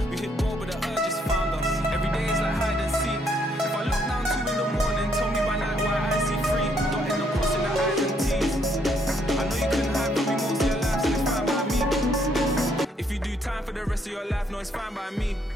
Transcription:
Already playing: B2 E3 A3 C#4 A4
0.97 C#3 E3 G#3 E4 G#4 E5
1.30 E5
1.63 E5
1.84 E5
2.28 E5
2.61 E5
2.94 E5
3.27 G#5
3.60 E5
3.92 G#5
4.25 F#5
4.47 C3 D#3 D#4 G#4 D#5, riser
4.80 D#5
5.13 D#5
5.35 D#5
5.78 D#5
6.11 D#5
6.44 D#5
6.77 F#5
7.10 D#5
7.43 D#5
7.76 C#5
7.97 C#3 E3 G#3 C#4 E4 G#4 C#5 E5, snare, closed hi-hat, riser
8.08 closed hi-hat
8.19 C#2 C#4, open hi-hat
8.30 C#5 E5, closed hi-hat
8.41 E4, snare, closed hi-hat
8.52 C#4, closed hi-hat
8.63 C#2 C#5 E5, open hi-hat
8.74 E4, closed hi-hat
8.85 C#4 C#5 E5, snare, closed hi-hat
8.96 open hi-hat
9.07 C#2 C#4, open hi-hat
9.18 C#2, closed hi-hat
9.29 E4 C#5 E5, snare, closed hi-hat
9.40 C#4, closed hi-hat
9.51 G#1, open hi-hat
9.62 E4 C#5 E5, closed hi-hat
9.73 C#4, snare, closed hi-hat
9.84 closed hi-hat
9.94 C#2 C#4 C#5 E5, open hi-hat
10.06 closed hi-hat
10.16 E4, snare, closed hi-hat
10.27 C#4 E5 G#5, closed hi-hat
10.38 C#2, open hi-hat
10.49 E4, closed hi-hat
10.60 C#4 C#5 E5, snare, closed hi-hat
10.71 closed hi-hat
10.82 C#2 C#4, open hi-hat
10.93 C#2 E5 G#5, closed hi-hat
11.04 E4, snare, closed hi-hat
11.15 C#4, closed hi-hat
11.26 G#1 D#5 F#5, open hi-hat
11.37 E4, closed hi-hat
11.48 E3 A3 B3 E4 C#5 A5, snare, closed hi-hat
11.59 closed hi-hat
11.70 A1 B3, open hi-hat
11.81 C#5 A5, closed hi-hat
11.92 C#4, snare, closed hi-hat
12.03 B3, closed hi-hat
12.13 A1 C#5 A5, open hi-hat
12.25 C#4, closed hi-hat
12.35 B3 C#5 A5, snare, closed hi-hat
12.47 open hi-hat
12.57 A1 B3, open hi-hat
12.68 A1, closed hi-hat
12.79 C#4 C#5 A5, snare, closed hi-hat

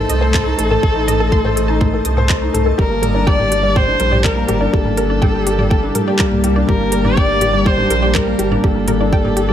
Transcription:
Already playing: A3 D#4 A4 C5 D#5 A5
0.09 C2 A3 D#5, closed hi-hat
0.21 C5 A5
0.34 A3 C6, kick, clap, mid tom
0.46 D#4
0.58 A1 A3 A4, closed hi-hat
0.70 A4 A5, mid tom
0.82 A1 A3 A4, kick
0.95 D#4
1.07 A3 D#5, closed hi-hat, mid tom
1.20 A4 A5
1.32 A3 C6, kick
1.45 C5, mid tom
1.56 A3 A4, closed hi-hat
1.68 D#4 A5
1.81 A3 C6, kick, mid tom
1.93 A4
2.05 C2 A3 D#6, closed hi-hat
2.17 A4 C5, mid tom
2.29 A3 C6, kick, clap
2.42 D#4
2.54 C2 A3 A4, closed hi-hat, mid tom
2.66 A4
2.78 G1 G3 G4 A#4, kick
2.89 A#3 G4
3.02 G3 A#4, closed hi-hat, mid tom
3.14 D4 D5
3.27 G3 D5 G5, kick
3.39 A#3 G4, mid tom
3.50 G3 G4, closed hi-hat
3.63 G3 D5
3.75 G3 C5 G5, kick, mid tom
3.87 D4
4.00 A#1 G3 A#4, closed hi-hat
4.11 G4 D5, mid tom
4.24 G3 A#4, kick, clap
4.36 A#3
4.48 G1 G3 G4, closed hi-hat, mid tom
4.61 D4 D5
4.73 G1 G3 G4 A4, kick
4.85 A#3, mid tom
4.97 G3 A#4, closed hi-hat
5.10 D4 D5
5.22 G3 G5, kick, mid tom
5.35 G4
5.47 G3 G4, closed hi-hat
5.58 G3 D5, mid tom
5.70 G3 G5, kick
5.83 D4
5.95 G3 A#4, closed hi-hat, mid tom
6.07 G4 D5
6.19 G3 A#4, kick, clap
6.31 C2 A#3, mid tom
6.43 G3 G4, closed hi-hat
6.56 D4 D5
6.67 G1 G3 G4 A#4, kick, mid tom
6.80 A#3
6.92 G3 A#4, closed hi-hat
7.05 D4 D5, mid tom
7.17 G3 D5 G5, kick
7.29 G4
7.41 G3 G4, closed hi-hat, mid tom
7.53 G3 D5
7.65 G3 C5 G5, kick
7.78 D4, mid tom
7.90 A#1 G3 A#4, closed hi-hat
8.02 G4 D5
8.15 G3 A#4, kick, clap, mid tom
8.27 A#3
8.39 G1 G3 G4, closed hi-hat
8.51 D4 D5, mid tom
8.63 G1 G3 G4 A4, kick
8.75 A#3
8.88 G3 A#4, closed hi-hat, mid tom
9.01 D4 D5
9.13 G3 G5, kick
9.24 G4, mid tom
9.37 G3 G4, closed hi-hat
9.49 G3 D5

